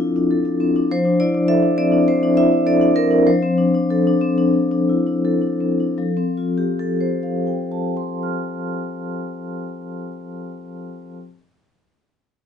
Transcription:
Already playing: F3 C4 D4 F4 A4
0.00 E4
0.16 D4
0.31 A4
0.45 D4
0.60 C4
0.76 D4
0.91 F3 C5
1.05 D4
1.20 E4 D5
1.35 D4
1.48 A4 E5
1.63 D4
1.78 C4 D5
1.92 D4
2.08 C4 C5
2.23 D4
2.37 E4 E5
2.52 D4
2.66 A4 D5
2.81 D4
2.96 C4 A#4
3.11 D4
3.27 F3 C5
3.43 C4
3.58 D4
3.74 D4
3.91 A4
4.07 D4
4.21 C4
4.38 D4
4.54 C4
4.71 D4
4.89 E4
5.07 D4
5.25 A4
5.42 D4
5.60 C4
5.80 D4
5.98 F3 A4
6.17 C4
6.37 F4
6.58 G4
6.79 A4
7.00 C5
7.23 F5
7.47 G5
7.72 A5
7.97 C6
8.23 F6

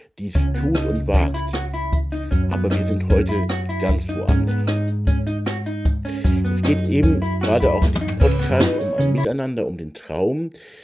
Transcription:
0.35 C#2 C#4, kick, closed hi-hat
0.54 B3, closed hi-hat
0.75 D#4, cross-stick, closed hi-hat
0.95 closed hi-hat
1.14 C#4, kick, closed hi-hat
1.34 E4, closed hi-hat
1.53 F#4, cross-stick, closed hi-hat
1.74 E4, closed hi-hat
1.92 kick, closed hi-hat
2.12 D#4, closed hi-hat
2.31 F#2 C#4, kick, closed hi-hat
2.51 B3, closed hi-hat
2.70 D#4, cross-stick, closed hi-hat
2.90 closed hi-hat
3.10 C#4, kick, closed hi-hat
3.29 E4, closed hi-hat
3.49 F#4, cross-stick, closed hi-hat
3.69 E4, closed hi-hat
3.88 kick, closed hi-hat
4.09 D#4, closed hi-hat
4.28 G#2 C#4, kick, closed hi-hat
4.48 B3, closed hi-hat
4.67 D#4, cross-stick, closed hi-hat
4.87 closed hi-hat
5.07 C#4, kick, closed hi-hat
5.27 D#4, closed hi-hat
5.46 F#4, cross-stick, closed hi-hat
5.66 D#4, closed hi-hat
5.85 kick, closed hi-hat
6.05 C#4, closed hi-hat
6.24 F#2 C#4, kick, closed hi-hat
6.45 B3, closed hi-hat
6.63 D#4, cross-stick, closed hi-hat
6.84 closed hi-hat
7.03 C#4, kick, closed hi-hat
7.22 E4, closed hi-hat
7.41 F#4, cross-stick, closed hi-hat
7.60 E4, kick, closed hi-hat
7.82 kick, snare
7.95 mid tom
8.01 D#4
8.08 floor tom
8.20 C#2 C#4 B4, kick, crash
8.39 B3, snare, closed hi-hat
8.50 F#2
8.59 D#4, snare, closed hi-hat
8.78 C#5, closed hi-hat
8.98 C#3 C#4, closed hi-hat
9.18 E4 C#5, closed hi-hat

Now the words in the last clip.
dies tut und wagt. Aber wir sind heute ganz woanders. Es geht eben gerade auch in diesem Podcast um ein Miteinander, um den Traum